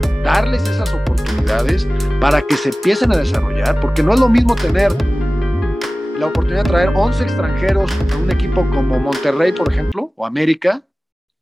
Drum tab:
HH |x--x--x-x--x--xx|x--x--x-x-xx--x-|x--x--x-x--x--xx|----------------|
CP |------------x-x-|--------x-------|------------x---|--------x-------|
BD |o---------o--o--|o------------o--|o---------o--o--|o------------o--|

HH |----------------|----------------|
CP |------------x-x-|--------x-------|
BD |o---------o--o--|o------------o--|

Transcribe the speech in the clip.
darles esas oportunidades para que se empiecen a desarrollar? Porque no es lo mismo tener la oportunidad de traer 11 extranjeros a un equipo como Monterrey, por ejemplo, o América,